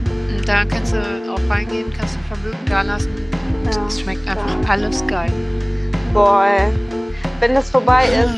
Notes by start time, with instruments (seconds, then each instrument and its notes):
0.01 tine electric piano A#3
0.06 analog synth bass G1, tine electric piano F4, kick, ride
0.10 tine electric piano A4
0.38 ride
0.71 snare, ride
0.84 tine electric piano A#3
0.88 tine electric piano F4, kick
0.92 tine electric piano A4
1.04 ride
1.36 analog synth bass C2, ride
1.54 kick
1.67 tine electric piano A#3 F4, ride
1.71 tine electric piano A4
1.86 analog synth bass D1
2.02 snare, ride
2.35 ride
2.53 snare
2.63 tine electric piano C4
2.67 analog synth bass D1, tine electric piano D#4, kick, ride
2.71 tine electric piano A4
3.00 kick, ride
3.17 analog synth bass D#1, ride
3.32 snare, ride
3.45 tine electric piano C4
3.49 tine electric piano D#4, kick
3.54 tine electric piano A4
3.65 kick, ride
3.98 open hi-hat
4.15 ride
4.30 ride
4.45 tine electric piano C4 D#4, snare
4.50 tine electric piano F#4
4.63 kick, ride
4.78 tine electric piano C4 D#4
4.82 tine electric piano F#4
4.93 analog synth bass D1, tine electric piano C4 D#4, ride
4.98 tine electric piano F#4
5.23 tine electric piano A#3
5.28 analog synth bass G1, tine electric piano F4, kick, ride
5.32 tine electric piano A4
5.61 ride
5.93 snare, ride
6.06 tine electric piano A#3, kick
6.11 tine electric piano F4
6.15 tine electric piano A4
6.26 ride
6.58 analog synth bass C2, ride
6.76 kick
6.88 tine electric piano A#3 F4, ride
6.93 tine electric piano A4
7.08 analog synth bass D1
7.23 snare, ride
7.56 ride
7.74 snare
7.84 tine electric piano C4
7.88 analog synth bass D1, tine electric piano D#4, kick, ride
7.93 tine electric piano A4
8.21 kick, ride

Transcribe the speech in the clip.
da kannst du auch reingehen, kannst du Vermögen da lassen und Ja, es schmeckt einfach geil. alles geil. Boah. Wenn das vorbei ist,